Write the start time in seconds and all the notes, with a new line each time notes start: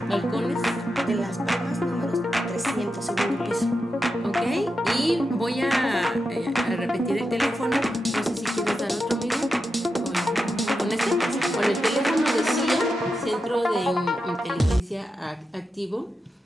Already playing: A#2 F3
0.02 A#3
0.13 F4
0.24 B3
0.34 C#4
0.45 F4
0.55 A#4
0.66 A#3, clap
0.76 A#3
0.87 A#3
0.98 C#4, clap
1.08 A#3
1.19 A#3
1.29 A#3
1.40 C#4
1.50 B3, clap
1.61 A#3
1.71 A#3
1.82 F4
1.92 B3
2.03 C#4
2.13 F4
2.24 A#4
2.35 A#3, clap
2.45 A#3
2.56 A#3
2.66 C#4, clap
2.77 B3
2.87 A#3
2.98 A#3
3.09 F4
3.19 B3, clap
3.30 C#4
3.40 F4
3.51 A#4
3.62 A#3
3.72 A#3
3.83 A#3
3.93 C#4
4.04 B3, clap
4.14 A#3
4.25 A#3
4.35 F4, clap
4.46 B3
4.57 C#4
4.67 F4
4.78 A#4
4.88 A#3, clap
4.99 A#3
5.09 A#3
5.20 C#4
5.30 B3
5.41 A#3
5.52 A#3
5.62 F4
5.73 B3, clap
5.83 C#4
5.94 F4
6.05 A#4, clap
6.15 A#3
6.26 A#3
6.36 A#3
6.47 C#4
6.57 B3, clap
6.68 A#3
6.78 A#3
6.89 F4
6.99 B3
7.10 C#4
7.21 B3
7.31 A#3
7.42 C#4, clap
7.52 A#3
7.63 A#4
7.74 C#4, clap
7.84 A#3, kick, clap, closed hi-hat, riser
7.95 A#3, closed hi-hat
8.05 A#3, open hi-hat
8.16 C#4, clap, closed hi-hat
8.26 B3, kick, closed hi-hat
8.37 A#3, closed hi-hat
8.47 A#3, clap, open hi-hat
8.58 F4, closed hi-hat
8.68 B3, kick, clap, closed hi-hat
8.79 C#4, closed hi-hat
8.90 F4, kick, open hi-hat
9.00 A#4, closed hi-hat
9.11 A#3, kick, closed hi-hat
9.21 A#3, closed hi-hat
9.32 A#3, clap, open hi-hat
9.43 C#4, closed hi-hat
9.53 B3, kick, clap, closed hi-hat
9.64 A#3, closed hi-hat
9.74 A#3, open hi-hat
9.85 F4, closed hi-hat
9.95 B3, kick, closed hi-hat
10.06 C#4, closed hi-hat
10.16 F4, clap, open hi-hat
10.27 A#4, closed hi-hat
10.37 A#3, kick, clap, closed hi-hat
10.48 A#3, closed hi-hat
10.59 A#3, open hi-hat
10.69 C#4, clap, closed hi-hat
10.79 B3, kick, closed hi-hat
10.90 A#3, closed hi-hat
11.01 A#3, clap, open hi-hat
11.11 F4, closed hi-hat
11.22 B3, kick, clap, closed hi-hat
11.32 C#4, closed hi-hat
11.43 F4, clap, open hi-hat
11.54 A#4, closed hi-hat
11.64 A#3, kick, clap, closed hi-hat
11.75 A#3, closed hi-hat
11.85 A#3, clap, open hi-hat
11.96 C#4, closed hi-hat
12.07 B3, kick, clap, closed hi-hat
12.17 A#3, closed hi-hat
12.28 A#3, kick, clap, open hi-hat
12.38 F4, closed hi-hat
12.49 B3, kick, clap, closed hi-hat
12.59 C#4, closed hi-hat
12.70 F4, clap, open hi-hat
12.81 A#4, closed hi-hat
12.91 A#3
13.02 A#3
13.12 A#3
13.23 C#4
13.33 B3
13.44 A#3
13.54 A#3
13.65 F4
13.75 B3
13.86 C#4
13.96 F4
14.07 A#4
14.18 A#3
14.28 A#3
14.39 A#3
14.50 C#4
14.60 A#3, kick, closed hi-hat, crash, ride, tambourine, impact
14.71 A#3, closed hi-hat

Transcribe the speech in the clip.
Balcones. De Las Palmas, número 300, segundo piso. Ok, y voy a, eh, a repetir el teléfono. No sé si quieres dar otro, Miriam. O, o No, con este. sí. Bueno, el teléfono de CIA, Centro de In- Inteligencia Ac- Activo,